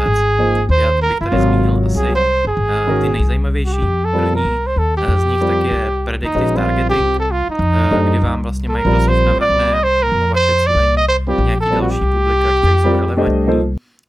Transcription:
Already playing: G#4
0.06 G#1
0.38 F3 A#3 D#4 G#4 C5
0.69 D#2 C5
1.02 A#4
1.10 C2
1.21 G1 F4
1.32 G#1 C3 F#3 F4 A#4 C#5
1.95 C2 G#4
2.15 C5
2.45 G1 G#4
2.57 G#1
2.87 D#3 G#3 C#4 F#4 A#4
3.19 C2
3.64 F#4
3.73 G4
3.82 F2
4.05 A4
4.13 G3 C4 F4 A#4 D5
4.36 A#4
4.45 C2
4.67 C5
4.76 D#2 A4
4.97 G4
5.08 F2
5.41 G3 C4 F4 A#4 D5
5.71 C2
6.23 D#2 D#4
6.35 A#1 G#3 C#4 F#4 B4 D#5
6.54 G3 C4 F4 A#4 D5
6.89 G4
6.97 C2
7.20 A4
7.31 F4
7.48 D#4, muted upright bass stroke
7.59 F2
7.91 F#2 A3 D4 G4 C5 D#5
8.22 C2
8.68 A4
8.76 A#4
8.85 A#1 G3 C4 F4 A#4 D5
9.08 C5
9.37 muted upright bass stroke
9.41 D5
9.49 C2
9.73 D#5
9.84 C5
10.03 A#4
10.12 F2
10.35 C5
10.67 D5
10.75 C2
10.97 D#5
11.08 C5
11.27 G3 C4 F4 G4 A#4 D5
11.38 A#1
11.60 A4
11.70 G3 C4 F4 A#4 D5
11.81 F#4
11.90 G4
12.01 C2
12.63 F2
12.84 G3 C4 F4 A#4 D5
13.17 A3 D4 G4 C5 D#5
13.26 C2
13.47 F3 A#3 D#4 A4 C5

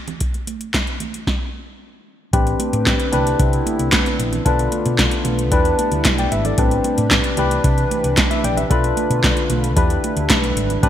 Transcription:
0.08 closed hi-hat, low conga
0.20 kick, closed hi-hat
0.34 closed hi-hat, muted conga
0.47 closed hi-hat, high conga
0.61 closed hi-hat
0.74 kick, snare, clap, closed hi-hat
0.87 closed hi-hat
1.00 closed hi-hat, high conga, low conga
1.14 closed hi-hat
1.27 kick, snare
2.33 A1 D3 C4 D4 G4 B4, kick, closed hi-hat, muted conga
2.47 closed hi-hat, muted conga
2.60 closed hi-hat, high conga
2.73 A2, closed hi-hat
2.87 kick, snare, clap, closed hi-hat
3.00 closed hi-hat, muted conga
3.12 C2 B3 C4 D4 E4 G4 B4, closed hi-hat, high conga, low conga
3.27 closed hi-hat
3.40 C3, kick, closed hi-hat
3.53 closed hi-hat
3.66 closed hi-hat, high conga
3.79 C2, closed hi-hat
3.92 kick, snare, clap, closed hi-hat, muted conga, high conga
4.06 closed hi-hat, muted conga, high conga
4.19 A#1, closed hi-hat
4.33 closed hi-hat, low conga
4.45 B1 A3 B3 D4 F4 A4 B4, kick, closed hi-hat
4.59 closed hi-hat
4.72 closed hi-hat, high conga
4.86 B2, closed hi-hat
4.99 kick, snare, clap, closed hi-hat, muted conga
5.11 closed hi-hat, muted conga
5.25 B1, closed hi-hat, high conga, low conga
5.39 closed hi-hat
5.51 E2 G3 D4 E4 G4 B4, kick, closed hi-hat
5.65 closed hi-hat, muted conga
5.79 closed hi-hat, high conga
5.92 D2, closed hi-hat
6.04 B1, kick, snare, clap, closed hi-hat, high conga
6.18 D5 G5, closed hi-hat, muted conga, high conga
6.32 G#1 B4 E5, closed hi-hat
6.45 A4 D5, closed hi-hat, low conga
6.57 A1 C3 G3 C4 D4 G4 B4, kick, closed hi-hat
6.71 closed hi-hat, muted conga
6.84 closed hi-hat, high conga
6.98 A2, closed hi-hat
7.11 kick, snare, clap, closed hi-hat
7.24 closed hi-hat
7.37 C2 C3 E3 D4 E4 G4 B4, closed hi-hat, high conga, low conga
7.51 closed hi-hat
7.64 C3, kick, closed hi-hat, muted conga
7.78 closed hi-hat
7.91 closed hi-hat, high conga
8.04 C2, closed hi-hat
8.17 kick, snare, clap, closed hi-hat, muted conga, high conga
8.31 B4 E5, closed hi-hat, muted conga, high conga
8.44 A#1 D5 G5, closed hi-hat
8.57 B4 E5, closed hi-hat, low conga
8.70 B1 D3 A3 D4 F4 A4 B4, kick, closed hi-hat
8.84 closed hi-hat, muted conga
8.97 closed hi-hat, high conga
9.10 B2, closed hi-hat
9.24 kick, snare, clap, closed hi-hat
9.37 closed hi-hat, muted conga
9.50 B1, closed hi-hat, high conga, low conga
9.64 closed hi-hat
9.76 E2 D3 G3 D4 E4 G4 B4, kick, closed hi-hat, muted conga, low conga
9.90 closed hi-hat, muted conga
10.04 closed hi-hat, high conga
10.16 D2, closed hi-hat
10.29 B1, kick, snare, clap, closed hi-hat, muted conga, high conga
10.43 closed hi-hat, high conga
10.56 G#1, closed hi-hat
10.70 closed hi-hat, low conga
10.83 A1 C3 C4 D4 G4 B4, kick, closed hi-hat

